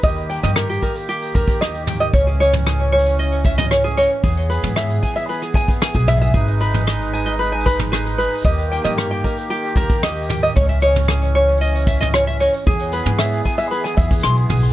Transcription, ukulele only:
X:1
M:4/4
L:1/16
Q:1/4=114
K:C#dor
V:1 name="Ukulele"
d2 =g d A =G A z G2 A2 d2 g d | c G c z G2 c2 d2 e d c G c z | G2 B2 e2 g e B G g z g G e e | G2 B2 d2 g d B g B z G2 B2 |
d2 =g d A g A z =G2 A2 d2 g d | c e c z G2 c2 d2 e d c e c z | G2 B2 e2 g e B g e z ^b z G z |]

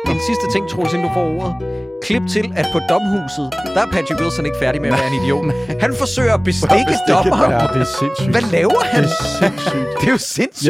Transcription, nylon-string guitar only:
X:1
M:4/4
L:1/8
Q:1/4=118
K:none
V:1 name="Nylon-string guitar"
E,2 [EGB]2 B,,2 [EGB]2 | ^F,2 [^C^F^A]2 ^C,2 [CFA]2 | B,2 [^FB^d]2 ^F,2 [FBd]2 | ^F,2 [^F^A^c]2 ^C,2 [FAc]2 |
G,2 [GBd]2 D,2 [GBd]2 |]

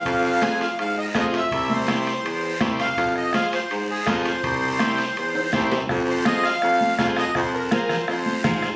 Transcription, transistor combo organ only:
X:1
M:4/4
L:1/8
Q:1/4=164
K:Fm
V:1 name="Transistor combo organ"
z2 [FAc] z3 [FAc] z | z2 [=EGc] z3 [EGc] z | z2 [FAc] z3 [FAc] z | z2 [=EGc] z3 [EGc] z |
z2 [FAc] z3 [FAc] z | z2 [FAB] z3 [FAc] z |]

